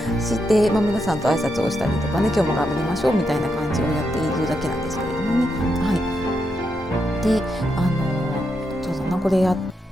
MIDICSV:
0, 0, Header, 1, 11, 480
1, 0, Start_track
1, 0, Tempo, 598205
1, 60, Time_signature, 3, 2, 24, 8
1, 1978, Tempo, 623701
1, 3898, Tempo, 650759
1, 5338, Tempo, 713436
1, 7216, End_track
2, 0, Start_track
2, 0, Title_t, "Violin section"
2, 0, Program_c, 0, 48
2, 62, Note_on_c, 0, 79, 79
2, 535, Note_off_c, 0, 79, 0
2, 550, Note_on_c, 0, 82, 81
2, 1017, Note_off_c, 0, 82, 0
2, 1018, Note_on_c, 0, 86, 80
2, 1493, Note_off_c, 0, 86, 0
2, 1500, Note_on_c, 0, 82, 91
2, 2203, Note_off_c, 0, 82, 0
2, 2217, Note_on_c, 0, 79, 82
2, 2454, Note_off_c, 0, 79, 0
2, 2454, Note_on_c, 0, 77, 71
2, 2930, Note_on_c, 0, 76, 88
2, 2931, Note_off_c, 0, 77, 0
2, 3394, Note_off_c, 0, 76, 0
2, 3399, Note_on_c, 0, 79, 83
2, 3894, Note_on_c, 0, 82, 83
2, 3897, Note_off_c, 0, 79, 0
2, 4373, Note_off_c, 0, 82, 0
2, 4374, Note_on_c, 0, 81, 91
2, 5079, Note_off_c, 0, 81, 0
2, 5093, Note_on_c, 0, 79, 74
2, 5338, Note_off_c, 0, 79, 0
2, 5340, Note_on_c, 0, 77, 71
2, 5798, Note_off_c, 0, 77, 0
2, 5808, Note_on_c, 0, 77, 79
2, 6288, Note_off_c, 0, 77, 0
2, 6302, Note_on_c, 0, 76, 59
2, 6781, Note_off_c, 0, 76, 0
2, 7216, End_track
3, 0, Start_track
3, 0, Title_t, "Oboe"
3, 0, Program_c, 1, 68
3, 76, Note_on_c, 1, 74, 48
3, 542, Note_off_c, 1, 74, 0
3, 556, Note_on_c, 1, 74, 53
3, 849, Note_off_c, 1, 74, 0
3, 1030, Note_on_c, 1, 74, 56
3, 1467, Note_off_c, 1, 74, 0
3, 1507, Note_on_c, 1, 74, 55
3, 2441, Note_off_c, 1, 74, 0
3, 2463, Note_on_c, 1, 74, 62
3, 2944, Note_on_c, 1, 72, 59
3, 2956, Note_off_c, 1, 74, 0
3, 3410, Note_off_c, 1, 72, 0
3, 3421, Note_on_c, 1, 72, 58
3, 3898, Note_off_c, 1, 72, 0
3, 3908, Note_on_c, 1, 72, 60
3, 4370, Note_off_c, 1, 72, 0
3, 4390, Note_on_c, 1, 72, 56
3, 5349, Note_on_c, 1, 74, 57
3, 5359, Note_off_c, 1, 72, 0
3, 5803, Note_off_c, 1, 74, 0
3, 5807, Note_on_c, 1, 72, 50
3, 6288, Note_off_c, 1, 72, 0
3, 6296, Note_on_c, 1, 72, 48
3, 7009, Note_off_c, 1, 72, 0
3, 7216, End_track
4, 0, Start_track
4, 0, Title_t, "Clarinet"
4, 0, Program_c, 2, 71
4, 63, Note_on_c, 2, 70, 51
4, 525, Note_off_c, 2, 70, 0
4, 530, Note_on_c, 2, 70, 53
4, 835, Note_off_c, 2, 70, 0
4, 1000, Note_on_c, 2, 70, 54
4, 1452, Note_off_c, 2, 70, 0
4, 1482, Note_on_c, 2, 70, 58
4, 2429, Note_off_c, 2, 70, 0
4, 2467, Note_on_c, 2, 70, 60
4, 2923, Note_off_c, 2, 70, 0
4, 2928, Note_on_c, 2, 70, 58
4, 3393, Note_off_c, 2, 70, 0
4, 3418, Note_on_c, 2, 70, 57
4, 3891, Note_off_c, 2, 70, 0
4, 3895, Note_on_c, 2, 70, 58
4, 4364, Note_off_c, 2, 70, 0
4, 4377, Note_on_c, 2, 69, 59
4, 5336, Note_on_c, 2, 70, 52
4, 5346, Note_off_c, 2, 69, 0
4, 5569, Note_on_c, 2, 69, 49
4, 5579, Note_off_c, 2, 70, 0
4, 5804, Note_off_c, 2, 69, 0
4, 5808, Note_on_c, 2, 67, 50
4, 6289, Note_off_c, 2, 67, 0
4, 6297, Note_on_c, 2, 67, 48
4, 7010, Note_off_c, 2, 67, 0
4, 7216, End_track
5, 0, Start_track
5, 0, Title_t, "Violin section"
5, 0, Program_c, 3, 48
5, 548, Note_on_c, 3, 67, 53
5, 551, Note_on_c, 3, 74, 53
5, 895, Note_off_c, 3, 67, 0
5, 896, Note_off_c, 3, 74, 0
5, 1012, Note_on_c, 3, 74, 55
5, 1014, Note_on_c, 3, 67, 56
5, 1367, Note_off_c, 3, 74, 0
5, 1368, Note_off_c, 3, 67, 0
5, 1985, Note_on_c, 3, 70, 57
5, 1990, Note_on_c, 3, 65, 61
5, 2333, Note_off_c, 3, 70, 0
5, 2335, Note_off_c, 3, 65, 0
5, 2454, Note_on_c, 3, 70, 60
5, 2455, Note_on_c, 3, 65, 62
5, 2810, Note_off_c, 3, 70, 0
5, 2811, Note_off_c, 3, 65, 0
5, 3404, Note_on_c, 3, 67, 60
5, 3404, Note_on_c, 3, 72, 59
5, 3771, Note_off_c, 3, 72, 0
5, 3772, Note_off_c, 3, 67, 0
5, 3901, Note_on_c, 3, 67, 58
5, 3903, Note_on_c, 3, 72, 59
5, 4255, Note_off_c, 3, 67, 0
5, 4256, Note_off_c, 3, 72, 0
5, 4844, Note_on_c, 3, 72, 54
5, 4846, Note_on_c, 3, 65, 56
5, 5208, Note_off_c, 3, 72, 0
5, 5210, Note_off_c, 3, 65, 0
5, 5337, Note_on_c, 3, 65, 55
5, 5337, Note_on_c, 3, 70, 53
5, 5682, Note_off_c, 3, 70, 0
5, 5683, Note_off_c, 3, 65, 0
5, 6299, Note_on_c, 3, 72, 51
5, 6301, Note_on_c, 3, 60, 48
5, 6656, Note_off_c, 3, 72, 0
5, 6657, Note_off_c, 3, 60, 0
5, 6783, Note_on_c, 3, 72, 47
5, 6785, Note_on_c, 3, 60, 50
5, 7141, Note_off_c, 3, 72, 0
5, 7142, Note_off_c, 3, 60, 0
5, 7216, End_track
6, 0, Start_track
6, 0, Title_t, "Grand piano"
6, 0, Program_c, 4, 0
6, 0, Control_c, 4, 64, 127
6, 0, Note_on_c, 4, 50, 47
6, 0, Note_on_c, 4, 67, 45
6, 61, Note_on_c, 4, 46, 58
6, 74, Control_c, 4, 64, 0
6, 83, Note_off_c, 4, 50, 0
6, 83, Note_off_c, 4, 67, 0
6, 196, Control_c, 4, 64, 127
6, 309, Note_on_c, 4, 67, 52
6, 546, Note_on_c, 4, 69, 43
6, 686, Note_off_c, 4, 67, 0
6, 778, Note_on_c, 4, 67, 52
6, 780, Note_off_c, 4, 69, 0
6, 1008, Note_on_c, 4, 58, 49
6, 1156, Note_off_c, 4, 67, 0
6, 1252, Note_on_c, 4, 55, 49
6, 1392, Note_off_c, 4, 58, 0
6, 1459, Note_off_c, 4, 46, 0
6, 1485, Note_on_c, 4, 38, 64
6, 1492, Note_off_c, 4, 55, 0
6, 1504, Control_c, 4, 64, 0
6, 1612, Control_c, 4, 64, 127
6, 1743, Note_on_c, 4, 65, 52
6, 1984, Note_on_c, 4, 67, 50
6, 2123, Note_off_c, 4, 65, 0
6, 2207, Note_on_c, 4, 65, 54
6, 2215, Note_off_c, 4, 67, 0
6, 2451, Note_on_c, 4, 58, 56
6, 2594, Note_off_c, 4, 65, 0
6, 2686, Note_on_c, 4, 50, 50
6, 2835, Note_off_c, 4, 58, 0
6, 2896, Note_off_c, 4, 38, 0
6, 2926, Note_off_c, 4, 50, 0
6, 2929, Note_on_c, 4, 40, 64
6, 2943, Control_c, 4, 64, 0
6, 3061, Control_c, 4, 64, 127
6, 3163, Note_on_c, 4, 67, 55
6, 3405, Note_on_c, 4, 69, 49
6, 3549, Note_off_c, 4, 67, 0
6, 3650, Note_off_c, 4, 69, 0
6, 3657, Note_on_c, 4, 67, 54
6, 3899, Note_on_c, 4, 58, 55
6, 4046, Note_off_c, 4, 67, 0
6, 4134, Note_on_c, 4, 52, 52
6, 4280, Note_off_c, 4, 58, 0
6, 4346, Note_off_c, 4, 40, 0
6, 4372, Note_on_c, 4, 41, 62
6, 4374, Note_off_c, 4, 52, 0
6, 4391, Control_c, 4, 64, 0
6, 4529, Control_c, 4, 64, 127
6, 4612, Note_on_c, 4, 65, 50
6, 4852, Note_on_c, 4, 67, 45
6, 4997, Note_off_c, 4, 65, 0
6, 5094, Note_off_c, 4, 67, 0
6, 5095, Note_on_c, 4, 65, 50
6, 5308, Note_off_c, 4, 41, 0
6, 5336, Note_on_c, 4, 34, 61
6, 5339, Note_off_c, 4, 65, 0
6, 5353, Control_c, 4, 64, 0
6, 5452, Control_c, 4, 64, 127
6, 5572, Note_on_c, 4, 65, 42
6, 5575, Note_on_c, 4, 74, 48
6, 5785, Note_off_c, 4, 65, 0
6, 5786, Note_off_c, 4, 74, 0
6, 5791, Note_off_c, 4, 34, 0
6, 5815, Note_on_c, 4, 36, 53
6, 5822, Control_c, 4, 64, 0
6, 5952, Control_c, 4, 64, 127
6, 6065, Note_on_c, 4, 60, 47
6, 6307, Note_on_c, 4, 62, 39
6, 6448, Note_off_c, 4, 60, 0
6, 6543, Note_off_c, 4, 62, 0
6, 6544, Note_on_c, 4, 60, 45
6, 6785, Note_on_c, 4, 55, 44
6, 6928, Note_off_c, 4, 60, 0
6, 7024, Note_on_c, 4, 43, 39
6, 7169, Note_off_c, 4, 55, 0
6, 7216, Note_off_c, 4, 36, 0
6, 7216, Note_off_c, 4, 43, 0
6, 7216, End_track
7, 0, Start_track
7, 0, Title_t, "Viola section"
7, 0, Program_c, 5, 48
7, 548, Note_on_c, 5, 62, 52
7, 550, Note_on_c, 5, 58, 54
7, 895, Note_off_c, 5, 62, 0
7, 896, Note_off_c, 5, 58, 0
7, 1019, Note_on_c, 5, 62, 60
7, 1025, Note_on_c, 5, 58, 60
7, 1371, Note_off_c, 5, 62, 0
7, 1374, Note_off_c, 5, 58, 0
7, 1984, Note_on_c, 5, 62, 55
7, 1986, Note_on_c, 5, 58, 57
7, 2332, Note_off_c, 5, 62, 0
7, 2333, Note_off_c, 5, 58, 0
7, 2458, Note_on_c, 5, 62, 63
7, 2462, Note_on_c, 5, 58, 58
7, 2812, Note_off_c, 5, 62, 0
7, 2814, Note_off_c, 5, 58, 0
7, 3410, Note_on_c, 5, 58, 56
7, 3410, Note_on_c, 5, 60, 58
7, 3775, Note_off_c, 5, 58, 0
7, 3775, Note_off_c, 5, 60, 0
7, 3907, Note_on_c, 5, 58, 61
7, 3909, Note_on_c, 5, 60, 59
7, 4258, Note_off_c, 5, 58, 0
7, 4259, Note_off_c, 5, 60, 0
7, 4860, Note_on_c, 5, 57, 50
7, 4862, Note_on_c, 5, 60, 51
7, 5217, Note_off_c, 5, 57, 0
7, 5218, Note_off_c, 5, 60, 0
7, 5346, Note_on_c, 5, 58, 54
7, 5347, Note_on_c, 5, 62, 52
7, 5687, Note_off_c, 5, 58, 0
7, 5688, Note_off_c, 5, 62, 0
7, 6300, Note_on_c, 5, 55, 46
7, 6301, Note_on_c, 5, 60, 49
7, 6656, Note_off_c, 5, 55, 0
7, 6657, Note_off_c, 5, 60, 0
7, 6786, Note_on_c, 5, 55, 51
7, 6790, Note_on_c, 5, 60, 51
7, 7142, Note_off_c, 5, 55, 0
7, 7145, Note_off_c, 5, 60, 0
7, 7216, End_track
8, 0, Start_track
8, 0, Title_t, "French horn section"
8, 0, Program_c, 6, 60
8, 0, Note_on_c, 6, 58, 54
8, 65, Note_on_c, 6, 62, 56
8, 1457, Note_off_c, 6, 58, 0
8, 1501, Note_on_c, 6, 58, 65
8, 2810, Note_off_c, 6, 62, 0
8, 2940, Note_on_c, 6, 60, 65
8, 4351, Note_off_c, 6, 58, 0
8, 4379, Note_on_c, 6, 57, 67
8, 5314, Note_off_c, 6, 60, 0
8, 5322, Note_off_c, 6, 57, 0
8, 5335, Note_on_c, 6, 62, 54
8, 5342, Note_on_c, 6, 58, 52
8, 5799, Note_on_c, 6, 60, 57
8, 5802, Note_on_c, 6, 55, 55
8, 5805, Note_off_c, 6, 62, 0
8, 5808, Note_off_c, 6, 58, 0
8, 6996, Note_off_c, 6, 60, 0
8, 6997, Note_off_c, 6, 55, 0
8, 7216, End_track
9, 0, Start_track
9, 0, Title_t, "Timpani"
9, 0, Program_c, 7, 47
9, 5808, Note_on_c, 7, 48, 60
9, 6512, Note_off_c, 7, 48, 0
9, 7216, End_track
10, 0, Start_track
10, 0, Title_t, "Cello section"
10, 0, Program_c, 8, 48
10, 69, Note_on_c, 8, 46, 66
10, 449, Note_off_c, 8, 46, 0
10, 1497, Note_on_c, 8, 38, 71
10, 1879, Note_off_c, 8, 38, 0
10, 2934, Note_on_c, 8, 40, 76
10, 3305, Note_off_c, 8, 40, 0
10, 4375, Note_on_c, 8, 41, 77
10, 4753, Note_off_c, 8, 41, 0
10, 5339, Note_on_c, 8, 46, 63
10, 5707, Note_off_c, 8, 46, 0
10, 5804, Note_on_c, 8, 48, 62
10, 6197, Note_off_c, 8, 48, 0
10, 7216, End_track
11, 0, Start_track
11, 0, Title_t, "Double bass section"
11, 0, Program_c, 10, 48
11, 65, Note_on_c, 10, 34, 62
11, 447, Note_off_c, 10, 34, 0
11, 1491, Note_on_c, 10, 38, 67
11, 1876, Note_off_c, 10, 38, 0
11, 2932, Note_on_c, 10, 28, 72
11, 3304, Note_off_c, 10, 28, 0
11, 4372, Note_on_c, 10, 29, 69
11, 4751, Note_off_c, 10, 29, 0
11, 5342, Note_on_c, 10, 34, 55
11, 5708, Note_off_c, 10, 34, 0
11, 5811, Note_on_c, 10, 36, 60
11, 6200, Note_off_c, 10, 36, 0
11, 7216, End_track
0, 0, End_of_file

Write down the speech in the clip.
して、まあ、皆さんと挨拶をしたりとかね今日も頑張りましょうみたいな感じをやっているだけなんですけれどもね。はい、であのそうだなこれやっ